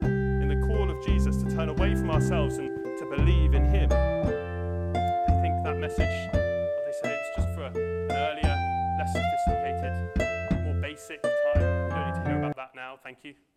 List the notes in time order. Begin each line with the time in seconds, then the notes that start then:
0.02 C2 C3 G4
0.74 C5
1.08 C2 C3
1.46 G4
1.77 C2 E4
2.13 C2 C3 G4
2.85 C5
3.18 C2 C3
3.54 D3
3.90 E3 D5
4.23 F2 F3 C4 F4
4.27 A4
4.95 F5
5.28 F2 F3
5.65 A4
5.98 F2 E5
6.33 F2 F3 D5
7.04 E5
7.38 F2 F3
7.75 A4
8.10 F5
8.43 F2 F3 G5
9.15 F5
9.47 F2 F3 A4
9.82 C5
10.16 F2 E5
10.51 F2 F3
11.24 D5
11.55 F2 F3
11.60 C5
11.90 E3
12.25 D3